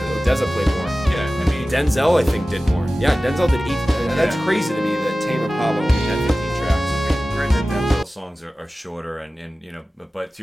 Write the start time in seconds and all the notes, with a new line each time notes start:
Already playing: F3 G#3 C4 F4 C5
0.00 F3
0.06 C#2 C4, open hi-hat
0.26 G#2 G#3 C#5, kick, closed hi-hat
0.45 F2 C#3 F3 G#3, open hi-hat
0.66 F4, kick, snare, closed hi-hat
0.76 C#3 F3 G#3 C4
0.86 C2 C4 D#5, open hi-hat
1.05 C#2 C#3 F3 G#3 C#5, kick, closed hi-hat
1.27 open hi-hat
1.35 D#2 F3 G#3 C4
1.47 C#2 G#3, kick, snare, closed hi-hat
1.55 F3 G#3 C4
1.67 C#2 C4, open hi-hat
1.87 G#2 G#3, kick, closed hi-hat
2.06 F2 C#3 F3 G#3 C4, open hi-hat
2.27 F4, kick, snare, closed hi-hat
2.37 C#3 F3 G#3 C4
2.47 F1 C4, open hi-hat
2.67 F#1 F#2 C#3 F3 A#3 C#4, kick, closed hi-hat
2.88 C#4, open hi-hat
2.97 G#1 F3 A#3 C#4
3.07 F#1 A#3 F#4, kick, snare, closed hi-hat
3.17 A#3 C#4
3.28 F#1 C#4, open hi-hat
3.48 C#2 A#3 A#4, kick, closed hi-hat
3.68 A#1 C#3 F3 A#3 C#4 C#5, open hi-hat
3.88 F4 C#5, kick, snare, closed hi-hat
3.98 F#2 C#3 F3 A#3 C#4
4.08 F#1 C#4 C5, open hi-hat
4.28 G#2 D#3 F#3 C4 D#4 A#4
4.49 C4
4.58 F#3 C4 D#4
4.69 G#3 C5
4.78 F#3 C4 D#4
4.89 C4
5.09 G#3
5.28 D#3 F#3 C4 D#4
5.49 F#4 G#4
5.59 G#2 D#3 F#3 C4 D#4
5.70 C4
5.80 A#4
5.88 A#1 A#2 F3 G#3 C#4 F4, kick, crash
6.09 C#4, open hi-hat
6.19 C2
6.28 A#1 F3 G#3 F4 C5, kick, snare, hi-hat pedal, ride
6.49 A#1 F4, open hi-hat
6.58 G#3 C#4 F4 C#5
6.70 F2 C#4, kick, hi-hat pedal, ride
6.89 C#2 F3 G#3 C#4 F4, open hi-hat
7.09 C#4, kick, snare, hi-hat pedal, ride
7.19 G#3 C#4 F4
7.29 G#1 F4, open hi-hat
7.49 A#1 A#2 F3 G#3 C#4 F4 A#4, kick, hi-hat pedal, ride
7.70 C#4 G#4, open hi-hat
7.80 C2
7.89 A#1 F3 G#3 C#4 F4, kick, snare, hi-hat pedal, ride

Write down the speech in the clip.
ODESZA played more. Yeah, I mean, Denzel, I think, did more. Yeah, Denzel did eight. that- That's crazy to me that Tame Impala only had 15 tracks. I mean, granted, Denzel's songs are, are shorter, and, and you know, but, but to